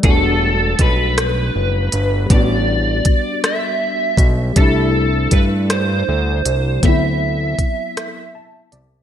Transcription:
<<
  \new Staff \with { instrumentName = "Lead electric guitar" } { \time 6/8 \key e \minor \tempo 4. = 53 a'4 b'2 | d''4. e''4 r8 | a'4 b'8 c''4. | e''2~ e''8 r8 | }
  \new Staff \with { instrumentName = "Tine electric piano" } { \time 6/8 \key e \minor r2. | r2. | r2. | r2 a''8 d''8 | }
  \new Staff \with { instrumentName = "Tine electric piano" } { \time 6/8 \key e \minor <g a d' fis'>2. | <g b d' fis'>2. | <g a d' e'>2. | <fis b c' e'>2. | }
  \new Staff \with { instrumentName = "Analog synth bass" } { \clef bass \time 6/8 \key e \minor e,,4 b,,4 fis,,8 g,,8 | a,,4 b,,8 r4 b,,8 | c,4 g,4 d,8 c,8 | d,4 c,8 r4 c,8 | }
  \new DrumStaff \with { instrumentName = "Drums" } \drummode { \time 6/8 <hh bd>4 <hh bd>8 <hh ss>4 hh8 | <hh bd>4 <hh bd>8 <hh ss>4 <hh bd>8 | <hh bd>4 <hh bd>8 <hh ss>4 hh8 | <hh bd>4 <hh bd>8 <hh ss>4 hh8 | }
>>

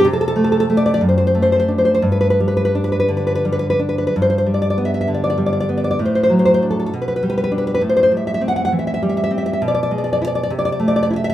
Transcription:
\new Staff \with { instrumentName = "Nylon-string guitar" } { \time 6/8 \key g \major \tempo 4. = 65 << { r32 a'32 a'32 a'32 r32 a'32 a'32 a'32 r32 d''32 d''32 d''32 r32 c''32 c''32 c''32 r32 c''32 c''32 c''32 r32 c''32 c''32 c''32 | r32 b'32 b'32 b'32 r32 b'32 b'32 b'32 r32 b'32 b'32 b'32 r32 b'32 b'32 b'32 r32 b'32 b'32 b'32 r32 b'32 b'32 b'32 | r32 c''32 c''32 c''32 r32 d''32 d''32 d''32 r32 e''32 e''32 e''32 r32 d''32 d''32 d''32 r32 d''32 d''32 d''32 r32 d''32 d''32 d''32 | r32 c''32 c''32 c''32 r32 c''32 c''32 c''32 r32 a'32 a'32 a'32 r32 b'32 b'32 b'32 r32 b'32 b'32 b'32 r32 b'32 b'32 b'32 |
r32 c''32 c''32 c''32 r32 e''32 e''32 e''32 r32 fis''32 fis''32 fis''32 r32 e''32 e''32 e''32 r32 e''32 e''32 e''32 r32 e''32 e''32 e''32 | r32 d''32 d''32 d''32 r32 d''32 d''32 d''32 r32 d''32 d''32 d''32 r32 d''32 d''32 d''32 r32 d''32 d''32 d''32 r32 e''32 e''32 e''32 | } \\ { c8 a8 a8 fis,8 a8 d'8 | g,8 g8 d'8 d8 g8 d'8 | g,8 g8 b8 d8 g8 b8 | a,8 fis8 d'8 b,8 g8 d'8 |
a,8 g8 c'8 e8 g8 c'8 | b,8 gis8 e'8 c8 a8 e'8 | } >> }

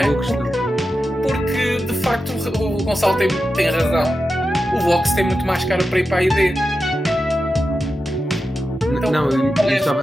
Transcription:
<<
  \new Staff \with { instrumentName = "Analog synth lead" } { \time 5/8 \key b \dorian \tempo 4 = 120 b'8 cis''8 b'16 a'4~ a'16~ | a'4~ a'16 r4 r16 | r4 b'8 cis''8 d''16 cis''16 | d''8 e''8 fis''16 gis''4~ gis''16~ |
gis''4~ gis''16 r4 r16 | a''8 gis''16 gis''16 fis''8 e''4~ | e''8 r2 | b'4 cis''8 d''8 d''8 | }
  \new Staff \with { instrumentName = "Tonewheel organ" } { \time 5/8 \key b \dorian <cis' d' fis' a'>2~ <cis' d' fis' a'>8 | <a cis' e' a'>2~ <a cis' e' a'>8~ | <a cis' e' a'>2~ <a cis' e' a'>8 | <b d' fis' gis'>2~ <b d' fis' gis'>8~ |
<b d' fis' gis'>2~ <b d' fis' gis'>8 | <cis' e' fis' a'>2~ <cis' e' fis' a'>8~ | <cis' e' fis' a'>2~ <cis' e' fis' a'>8 | r2 r8 | }
  \new Staff \with { instrumentName = "Vibraphone" } { \time 5/8 \key b \dorian b4 fis'4 e'8 | cis'4 fis'4 e'8 | cis'4 fis'4 e'8 | b4 fis'4 e'8 |
b4 fis'4 e'8 | cis'4 fis'4 e'8 | cis'4 fis'4 e'8 | b4 b4 fis'8 | }
  \new Staff \with { instrumentName = "Fretless electric bass" } { \clef bass \time 5/8 \key b \dorian b,,4~ b,,16 b,16 fis,16 cis,8. | fis,,4~ fis,,16 fis,16 cis,16 fis,,8. | fis,,4~ fis,,16 fis,16 cis,16 b,,8. | e,,4~ e,,16 e,16 b,,16 e,,8. |
e,,4~ e,,16 e,16 b,,16 e,,8. | d,4~ d,16 d16 a,,16 d,8. | d,4~ d,16 d16 a,,16 bis,,8. | b,,8 r16 b,,16 r16 a,,8 r16 b,16 r16 | }
  \new DrumStaff \with { instrumentName = "Drums" } \drummode { \time 5/8 <hh bd>8 <hh bd>8 <hh sn>8 <hh sn>8 hh8 | <hh bd>8 <hh sn>8 hh8 <hh sn>8 <hh sn>8 | <hh bd>8 <hh bd>8 hh8 <hh sn>8 hh8 | <hh bd>8 <hh sn>8 hh8 <hh sn>8 hh8 |
<hh bd>8 <hh bd>8 hh8 <hh sn>8 hh8 | <hh bd>8 hh8 <hh sn>8 <hh sn>8 hh8 | <hh bd>8 <hh bd sn>8 <hh sn>8 <hh sn>8 hh8 | <hh bd>8 hh8 hh8 <hh sn>8 hh8 | }
>>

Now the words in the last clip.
é? boa questão. Porque, porque, de facto, o Gonçalo tem, tem razão. O Vox tem muito mais cara para ir para a ID. Então, não, eu, eu é estava